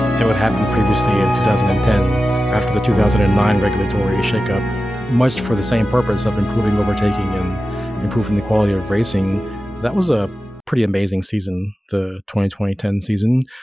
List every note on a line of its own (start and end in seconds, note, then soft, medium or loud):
0.00 0.33 B1 medium
0.00 0.49 B1 medium
0.00 0.34 B2 medium
0.00 0.46 B2 medium
0.00 0.44 G#3 medium
0.00 0.51 G#3 medium
0.00 0.26 C#4 medium
0.00 0.44 C#4 medium
0.00 0.44 E4 medium
0.00 0.45 E4 medium
0.00 0.45 G#4 medium
0.00 0.51 G#4 medium
0.00 0.51 C#5 medium
0.00 0.52 C#5 medium
0.00 0.29 E5 loud
0.00 0.51 E5 medium
0.00 0.51 G#5 medium
0.06 0.28 E3 medium
0.06 0.51 E4 medium
0.06 0.28 E4 medium
0.06 0.28 E5 medium
0.26 0.48 G#3 medium
0.26 0.51 C#4 medium
0.26 0.48 C#4 medium
0.26 0.47 C#5 medium
0.26 0.50 F#5 loud
0.47 1.55 B1 medium
0.47 2.87 B1 medium
0.47 2.89 B2 medium
0.47 1.55 B2 medium
0.47 0.67 D#3 medium
0.47 2.86 B3 medium
0.47 0.67 D#4 medium
0.47 0.88 D#4 medium
0.47 1.67 F#4 medium
0.47 2.86 D#5 medium
0.47 0.67 D#5 medium
0.47 1.70 D#5 medium
0.47 1.71 G#5 loud
0.69 0.89 F#3 medium
0.69 3.10 F#3 medium
0.69 0.89 F#4 medium
0.69 0.89 B4 medium
0.88 1.09 D#3 medium
0.88 2.68 B3 medium
0.88 1.09 D#4 medium
0.88 1.29 E4 medium
0.88 1.09 D#5 medium
1.08 1.29 F#3 medium
1.08 1.48 D#4 medium
1.08 1.30 F#4 medium
1.08 1.29 B4 medium
1.28 1.48 D#3 medium
1.28 1.48 D#4 medium
1.28 1.69 F#4 medium
1.28 2.28 B4 medium
1.28 1.47 D#5 medium
1.48 1.69 F#3 medium
1.48 2.48 D#4 medium
1.48 1.69 F#4 medium
1.48 1.69 B4 medium
1.67 2.76 B1 medium
1.67 2.76 B2 medium
1.67 1.89 D#3 medium
1.67 2.86 D#4 medium
1.67 1.90 D#4 medium
1.67 2.88 F#4 medium
1.67 2.89 B4 medium
1.67 2.86 B4 medium
1.67 2.08 D#5 medium
1.67 1.89 D#5 medium
1.67 2.89 D#5 medium
1.67 2.93 F#5 medium
1.89 2.09 F#3 medium
1.89 2.09 F#4 medium
1.89 2.09 B4 medium
1.89 2.94 B5 medium
2.09 2.28 D#3 medium
2.09 2.28 D#4 medium
2.09 2.28 D#5 medium
2.09 2.94 D#5 medium
2.29 2.49 F#3 medium
2.29 2.50 F#4 medium
2.29 2.94 B4 medium
2.29 2.50 B4 medium
2.50 2.71 D#3 medium
2.50 2.94 D#4 medium
2.50 2.71 D#4 medium
2.50 2.70 D#5 medium
2.70 2.90 F#3 medium
2.70 2.90 F#4 medium
2.70 2.91 B4 medium
2.90 3.98 B1 medium
2.90 4.09 B1 medium
2.90 5.33 B2 medium
2.90 3.98 B2 medium
2.90 3.10 G#3 medium
2.90 5.19 A#3 medium
2.90 4.10 F#4 medium
2.90 5.19 F#4 medium
2.90 3.10 F#4 medium
2.90 4.12 G#4 medium
2.90 3.09 G#4 medium
2.90 4.10 A#4 medium
2.90 4.13 G#5 loud
3.11 5.38 F#3 soft
3.11 3.31 F#3 medium
3.11 3.31 G#4 medium
3.11 3.31 A#4 medium
3.31 5.14 G#3 soft
3.31 3.52 G#3 medium
3.31 3.52 F#4 medium
3.31 3.52 G#4 medium
3.52 3.72 F#3 medium
3.52 4.93 F#4 medium
3.52 3.72 G#4 medium
3.52 3.72 A#4 medium
3.71 3.91 G#3 medium
3.71 3.91 F#4 medium
3.71 3.91 G#4 medium
3.71 5.38 A#4 medium
3.91 4.13 F#3 medium
3.91 4.72 G#4 medium
3.91 4.13 G#4 soft
3.91 4.13 A#4 soft
4.11 5.20 B1 medium
4.11 5.20 B2 medium
4.11 4.33 G#3 medium
4.11 5.34 F#4 medium
4.11 5.31 F#4 soft
4.11 5.06 F#4 medium
4.11 4.33 F#4 medium
4.11 4.33 G#4 soft
4.11 5.31 G#4 medium
4.11 5.05 A#4 medium
4.11 4.52 F#5 medium
4.11 4.53 A#5 medium
4.32 4.53 F#3 soft
4.32 4.54 G#4 soft
4.32 4.53 A#4 soft
4.32 5.38 A#5 medium
4.53 4.73 G#3 soft
4.53 4.72 F#4 soft
4.53 4.72 G#4 soft
4.53 5.38 F#5 soft
4.73 4.94 F#3 soft
4.73 6.18 G#4 soft
4.73 4.94 G#4 soft
4.73 4.93 A#4 soft
4.94 5.15 G#3 soft
4.94 5.38 F#4 soft
4.94 5.15 F#4 soft
4.94 5.14 G#4 soft
5.14 5.36 F#3 soft
5.14 5.75 G#3 soft
5.14 5.36 G#4 soft
5.14 5.35 A#4 soft
5.34 7.91 B1 medium
5.34 10.38 B1 medium
5.34 7.94 B2 medium
5.34 10.38 B2 medium
5.34 10.26 G#3 medium
5.34 7.92 G#3 medium
5.34 7.92 E4 medium
5.34 10.26 E4 medium
5.34 7.91 G#4 medium
5.34 6.63 G#4 medium
5.34 6.20 B4 medium
5.38 7.93 E4 medium
5.56 7.99 B3 soft
5.76 7.71 G#3 soft
5.98 6.40 E4 soft
6.18 7.27 G#4 soft
6.18 6.43 D#5 medium
6.41 7.48 E4 soft
6.41 6.64 E5 medium
6.62 7.91 E4 soft
6.62 7.95 F#4 medium
6.62 7.91 G#4 soft
6.62 7.05 E5 soft
6.62 7.52 F#5 medium
6.85 9.52 G#5 soft
7.06 9.29 E5 soft
7.28 8.85 G#4 soft
7.50 8.63 E4 soft
7.50 7.97 E5 medium
7.72 8.39 G#3 soft
7.94 10.59 B1 soft
7.94 10.60 B2 soft
7.94 10.38 G#3 soft
7.94 9.96 E4 soft
7.94 9.19 E4 soft
7.94 10.39 E4 soft
7.94 10.38 G#4 soft
7.94 10.25 G#4 soft
7.94 9.30 C#5 medium
8.18 10.60 B3 soft
8.41 10.42 G#3 soft
8.64 9.07 E4 soft
8.86 9.96 G#4 soft
9.08 10.19 E4 soft
9.31 9.76 E4 soft
9.31 10.60 E4 soft
9.31 10.60 G#4 soft
9.31 9.74 E5 soft
9.53 10.60 G#5 soft
9.75 10.19 G#4 soft
9.75 10.60 E5 soft
9.97 10.60 G#4 soft
10.18 10.60 E4 soft
10.18 10.60 F#4 soft
10.43 10.60 G#3 soft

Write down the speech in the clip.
and what happened previously in 2010 after the 2009 regulatory shakeup, much for the same purpose of improving overtaking and improving the quality of racing. That was a pretty amazing season, the 2020-10 season.